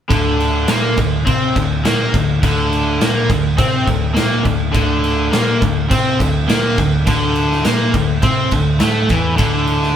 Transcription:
0.09 D2 D3, kick, crash
0.40 crash
0.68 A#2 A#3, snare, crash
0.97 D2 D3, kick, crash
1.26 C3 C4, kick, crash
1.56 D2 D3, kick, crash
1.84 A#2 A#3, snare, crash
2.14 D2 D3, kick, crash
2.43 D2 D3, kick, crash
2.73 crash
3.01 A#2 A#3, snare, crash
3.29 D2 D3, kick, crash
3.58 C3 C4, kick, crash
3.86 D2 D3, kick, crash
4.15 A#2 A#3, snare, crash
4.44 D2 D3, kick, crash
4.72 D2 D3, kick, crash
5.04 crash
5.31 A#2 A#3, snare, crash
5.61 D2 D3, kick, crash
5.91 C3 C4, kick, crash
6.20 D2 D3, kick, crash
6.49 A#2 A#3, snare, crash
6.78 D2 D3, kick, crash
7.07 D2 D3, kick, crash
7.36 crash
7.51 snare
7.64 A#2 A#3, snare, crash
7.93 D2 D3, kick, crash
8.22 C3 C4, kick, crash
8.51 D2 D3, kick, crash
8.80 A2 A3, snare, crash
9.09 E2 E3, kick, crash
9.37 D2 D3, kick, crash
9.67 crash
9.83 snare

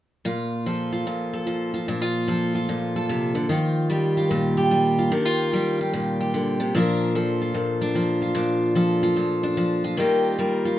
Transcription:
0.25 A#2 F4
0.66 F3 A4
0.92 F4
1.07 A#2
1.33 A4
1.47 F3
1.74 F4
1.88 A#2 D4
2.02 F4
2.28 F3 A4
2.55 F4
2.69 A#2
2.96 A4
3.09 C3
3.35 D3
3.49 D#3 F4
3.90 G3 G4
4.17 F4
4.31 A#2
4.57 G4
4.71 G3
4.98 F4
5.12 D#3 D4
5.25 F4
5.53 G3 G4
5.81 F4
5.93 A#2
6.20 G4
6.34 D3
6.60 C3
6.75 A#2 F3 D4 F4 A#4
7.15 F3 A4
7.42 F4
7.54 A#2
7.81 D4
7.95 F3
8.22 F4
8.35 A#2 D4
8.75 F3 A4
9.03 F4
9.16 A#2
9.43 D4
9.57 F3
9.84 F4
9.97 D#3 G3 A#3 F4 G4
10.38 G3 A#4
10.65 F4

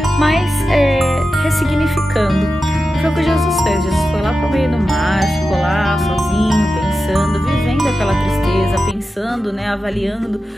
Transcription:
0.03 G1 F4 B5
0.35 G1 D4
0.68 G1 F4
0.99 F1 D#6
1.33 G1 D#4 F6
1.65 F1 D4
1.97 G1 D6
2.30 D2 D#4
2.62 D#2 D#4 A#5
2.94 D#2 D4
3.26 D#2 F4
3.58 D2 A#5
3.91 D#2 D#4
4.24 D2 D4
4.56 D#2
4.88 D2 D#4 A5
5.21 D#2 D#4 G5
5.53 D#2 D4
5.85 D#2 F4
6.17 D2 C6
6.50 D#2 D#4 A#5
6.82 D2 D4
7.14 D#2 D6
7.46 F1 D#4
7.78 G1 F4 B5
8.11 G1 D4
8.43 G1 F4
8.76 F1 B5

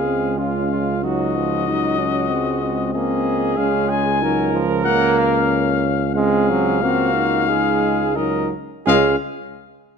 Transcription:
Already playing: C#2 G#3 G#4 F5
0.06 C4
0.38 C#4 F4 F5
0.72 F4
1.02 F#3 D#4 F#4 D#5
1.36 F3
1.67 F#3 D#4
1.99 C#4
2.29 G#3 C4
2.62 C4
2.93 A#3 G#4 D#5
3.57 C#2 G#3 C#4 F5
3.90 G#5
4.21 F#3 D#4 A#4
4.53 F3
4.84 A#3 C#4 F#5
5.18 F5
6.15 G#3 C4 G#4 F5
6.50 F#3
6.81 A#3 C4 F#4
7.14 D#4
7.48 G#3 G#4
8.16 F#3 D#4 A#4 D#5
8.86 C#2 G#3 C#4 G#4 F5

